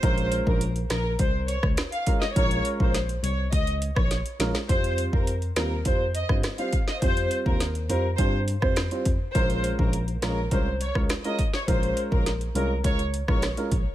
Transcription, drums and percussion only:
0.03 kick, closed hi-hat
0.18 closed hi-hat
0.32 closed hi-hat
0.47 kick
0.61 closed hi-hat
0.76 closed hi-hat
0.90 cross-stick, snare, closed hi-hat
1.19 kick, closed hi-hat
1.48 closed hi-hat
1.63 kick, cross-stick
1.77 cross-stick, snare, closed hi-hat
1.92 closed hi-hat
2.07 kick, closed hi-hat
2.22 snare
2.36 kick, closed hi-hat
2.51 closed hi-hat
2.65 closed hi-hat
2.80 kick
2.94 snare, closed hi-hat
3.09 closed hi-hat
3.24 closed hi-hat
3.53 kick, closed hi-hat
3.67 closed hi-hat
3.82 closed hi-hat
3.96 kick, cross-stick
4.11 snare, closed hi-hat
4.26 closed hi-hat
4.40 snare, closed hi-hat
4.55 snare
4.69 kick, closed hi-hat
4.84 closed hi-hat
4.98 closed hi-hat
5.13 kick
5.27 closed hi-hat
5.42 closed hi-hat
5.56 cross-stick, snare, closed hi-hat
5.85 kick, closed hi-hat
6.15 closed hi-hat
6.29 kick, cross-stick
6.43 cross-stick, snare, closed hi-hat
6.58 closed hi-hat
6.73 kick, closed hi-hat
6.88 snare
7.02 kick, closed hi-hat
7.17 closed hi-hat
7.31 closed hi-hat
7.46 kick
7.60 snare, closed hi-hat
7.75 closed hi-hat
7.90 closed hi-hat
8.18 kick, closed hi-hat
8.48 closed hi-hat
8.62 kick, cross-stick
8.76 cross-stick, snare, closed hi-hat
8.91 closed hi-hat
9.05 kick, closed hi-hat
9.35 kick, closed hi-hat
9.50 closed hi-hat
9.64 closed hi-hat
9.79 kick
9.93 closed hi-hat
10.08 closed hi-hat
10.22 cross-stick, snare, closed hi-hat
10.51 kick, closed hi-hat
10.81 closed hi-hat
10.95 kick, cross-stick
11.09 cross-stick, snare, closed hi-hat
11.24 closed hi-hat
11.39 kick, closed hi-hat
11.54 snare
11.68 kick, closed hi-hat
11.83 closed hi-hat
11.97 closed hi-hat
12.12 kick
12.26 snare, closed hi-hat
12.41 closed hi-hat
12.55 closed hi-hat
12.84 kick, closed hi-hat
12.99 closed hi-hat
13.14 closed hi-hat
13.28 kick, cross-stick
13.42 cross-stick, snare, closed hi-hat
13.57 closed hi-hat
13.72 kick, closed hi-hat

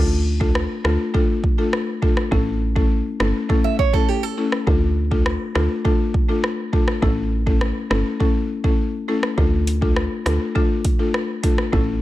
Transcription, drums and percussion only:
0.41 kick
0.55 cross-stick
0.85 cross-stick
1.14 kick
1.44 kick
1.73 cross-stick
2.02 kick
2.17 cross-stick
2.32 kick
2.76 kick
3.20 cross-stick
3.50 kick
3.79 kick
3.94 kick
4.52 cross-stick
4.67 kick
5.12 kick
5.26 cross-stick
5.55 cross-stick
5.85 kick
6.14 kick
6.44 cross-stick
6.73 kick
6.88 cross-stick
7.02 kick
7.47 kick
7.61 cross-stick
7.91 cross-stick
8.20 kick
8.64 kick
9.23 cross-stick
9.38 kick
9.67 closed hi-hat
9.82 kick
9.96 cross-stick
10.26 cross-stick, closed hi-hat
10.56 kick
10.85 kick, closed hi-hat
11.14 cross-stick
11.44 kick, closed hi-hat
11.58 cross-stick
11.73 kick

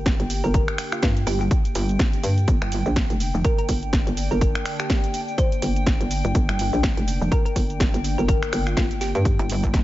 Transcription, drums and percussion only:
0.06 kick, snare, closed hi-hat, cabasa
0.20 closed hi-hat, cabasa
0.30 open hi-hat, cabasa
0.44 cabasa
0.54 kick, closed hi-hat, cabasa
0.68 finger snap, closed hi-hat
0.78 finger snap, open hi-hat, cabasa
0.92 finger snap, closed hi-hat, cabasa
1.03 kick, snare, closed hi-hat, cabasa
1.17 closed hi-hat, cabasa
1.27 open hi-hat, cabasa
1.41 cabasa
1.51 kick, closed hi-hat, cabasa
1.65 closed hi-hat, cabasa
1.75 open hi-hat, cabasa
1.89 closed hi-hat, cabasa
1.99 kick, snare, closed hi-hat, cabasa
2.13 closed hi-hat, cabasa
2.24 open hi-hat, cabasa
2.38 closed hi-hat, cabasa
2.48 kick, closed hi-hat, cabasa
2.62 finger snap, closed hi-hat
2.72 open hi-hat, cabasa
2.86 cabasa
2.96 kick, snare, closed hi-hat, cabasa
3.10 closed hi-hat, cabasa
3.20 open hi-hat, cabasa
3.35 cabasa
3.45 kick, closed hi-hat, cabasa
3.59 closed hi-hat, cabasa
3.69 kick, open hi-hat, cabasa
3.83 closed hi-hat, cabasa
3.93 kick, snare, closed hi-hat, cabasa
4.07 closed hi-hat, cabasa
4.17 open hi-hat, cabasa
4.31 cabasa
4.41 kick, closed hi-hat, cabasa
4.55 finger snap, closed hi-hat
4.66 finger snap, open hi-hat, cabasa
4.80 finger snap, closed hi-hat, cabasa
4.90 kick, snare, closed hi-hat, cabasa
5.04 closed hi-hat, cabasa
5.14 open hi-hat, cabasa
5.28 cabasa
5.38 kick, closed hi-hat, cabasa
5.52 closed hi-hat, cabasa
5.62 open hi-hat, cabasa
5.76 closed hi-hat, cabasa
5.87 kick, snare, closed hi-hat, cabasa
6.01 closed hi-hat, cabasa
6.11 open hi-hat, cabasa
6.25 closed hi-hat, cabasa
6.35 kick, closed hi-hat, cabasa
6.49 finger snap, closed hi-hat
6.59 open hi-hat, cabasa
6.73 cabasa
6.83 kick, snare, closed hi-hat, cabasa
6.97 closed hi-hat, cabasa
7.08 open hi-hat, cabasa
7.22 cabasa
7.32 kick, closed hi-hat, cabasa
7.46 closed hi-hat, cabasa
7.56 kick, open hi-hat, cabasa
7.70 closed hi-hat, cabasa
7.80 kick, snare, closed hi-hat, cabasa
7.94 closed hi-hat, cabasa
8.04 open hi-hat, cabasa
8.19 cabasa
8.28 kick, closed hi-hat, cabasa
8.43 finger snap, closed hi-hat, cabasa
8.53 finger snap, open hi-hat, cabasa
8.67 finger snap, closed hi-hat, cabasa
8.77 kick, snare, closed hi-hat, cabasa
8.91 closed hi-hat, cabasa
9.01 snare, open hi-hat, cabasa
9.15 closed hi-hat, cabasa
9.25 kick, closed hi-hat, cabasa
9.39 closed hi-hat, cabasa
9.50 open hi-hat, cabasa
9.63 kick, closed hi-hat, cabasa
9.74 kick, snare, closed hi-hat, cabasa

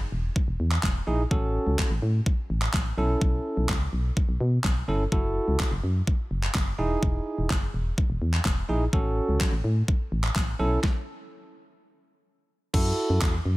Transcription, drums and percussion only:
0.36 kick
0.72 clap
0.83 kick, snare, clap
1.31 kick
1.79 kick, snare, clap
2.26 kick
2.62 clap
2.74 kick, snare, clap
3.21 kick
3.69 kick, snare, clap
4.17 kick
4.64 kick, snare, clap
5.12 kick
5.60 kick, snare, clap
6.07 kick
6.43 clap
6.55 kick, snare, clap
7.03 kick
7.50 kick, snare, clap
7.98 kick
8.33 clap
8.45 kick, snare, clap
8.93 kick
9.40 kick, snare, clap
9.88 kick
10.24 clap
10.36 kick, snare, clap
10.84 kick, snare
12.74 kick, crash
13.22 kick, snare, clap

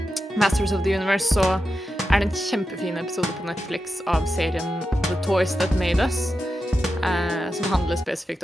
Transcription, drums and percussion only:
0.41 snare, clap
0.52 kick
1.31 kick
1.43 snare, clap
1.99 snare, clap
2.10 kick
3.23 snare, clap
3.57 snare
4.13 kick, closed hi-hat
4.36 closed hi-hat
4.59 closed hi-hat
4.81 closed hi-hat
4.92 kick
5.04 snare, clap
5.26 closed hi-hat
5.49 closed hi-hat
5.60 snare, clap
5.71 kick, closed hi-hat
5.77 closed hi-hat
5.83 closed hi-hat
5.88 closed hi-hat
5.94 kick, closed hi-hat
6.16 closed hi-hat
6.39 closed hi-hat
6.62 closed hi-hat
6.67 closed hi-hat
6.73 kick, closed hi-hat
6.78 closed hi-hat
6.84 snare, clap
7.06 closed hi-hat
7.29 closed hi-hat
7.52 open hi-hat
7.63 snare, clap
7.74 kick, closed hi-hat
7.96 closed hi-hat

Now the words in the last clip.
Masters of the Universe, så er det en kjempefin episode på Netflix av serien The Toys That Made Us. eh, som handler spesifikt